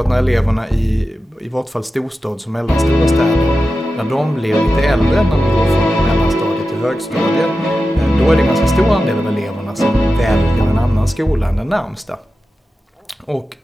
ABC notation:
X:1
M:4/4
L:1/16
Q:"Swing 16ths" 1/4=91
K:C#m
V:1 name="String section"
z16 | [E,G,B,CE]8- [E,G,B,CE]2 z [E,G,B,CE] [E,G,B,CE]2 [E,G,B,CE]2 | [E,F,A,CE]8- [E,F,A,CE]2 z [E,F,A,CE]3 [E,F,A,CE]2 | [E,G,B,CE]8- [E,G,B,CE]2 z [E,G,B,CE] [E,G,B,CE]2 [E,G,B,CE]2 |
z16 |]
V:2 name="Fingered electric bass" clef=bass
F,,,3 z E,,,2 z8 z2 | C,,3 z B,,,2 z6 G,,,2 E,,,2 | F,,,3 z E,,,2 z8 z2 | C,,3 z B,,,2 z6 G,,,2 E,,,2 |
F,,,3 z E,,,2 z8 z2 |]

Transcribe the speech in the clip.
att när eleverna i, i vart fall storstads och mellanstora städer, när de blir lite äldre, när man går från mellanstadiet till högstadiet, eh, då är det en ganska stor andel av eleverna som väljer en annan skola än den närmsta. Och